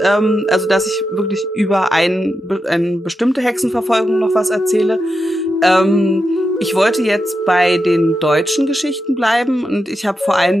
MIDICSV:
0, 0, Header, 1, 2, 480
1, 0, Start_track
1, 0, Key_signature, 3, "major"
1, 0, Tempo, 500000
1, 10137, End_track
2, 0, Start_track
2, 0, Title_t, "Alto flute"
2, 0, Program_c, 0, 73
2, 0, Note_on_c, 0, 69, 65
2, 2242, Note_off_c, 0, 69, 0
2, 3371, Note_on_c, 0, 66, 67
2, 4803, Note_on_c, 0, 64, 59
2, 4818, Note_off_c, 0, 66, 0
2, 5205, Note_off_c, 0, 64, 0
2, 5216, Note_on_c, 0, 64, 66
2, 6107, Note_on_c, 0, 66, 63
2, 6122, Note_off_c, 0, 64, 0
2, 6302, Note_on_c, 0, 71, 50
2, 6317, Note_off_c, 0, 66, 0
2, 6370, Note_on_c, 0, 69, 72
2, 6384, Note_off_c, 0, 71, 0
2, 6798, Note_off_c, 0, 69, 0
2, 6804, Note_on_c, 0, 69, 75
2, 8542, Note_off_c, 0, 69, 0
2, 9795, Note_on_c, 0, 73, 82
2, 10137, Note_off_c, 0, 73, 0
2, 10137, End_track
0, 0, End_of_file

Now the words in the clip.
ähm, also dass ich wirklich über ein, eine bestimmte Hexenverfolgung noch was erzähle. Ähm, ich wollte jetzt bei den deutschen Geschichten bleiben und ich habe vor allen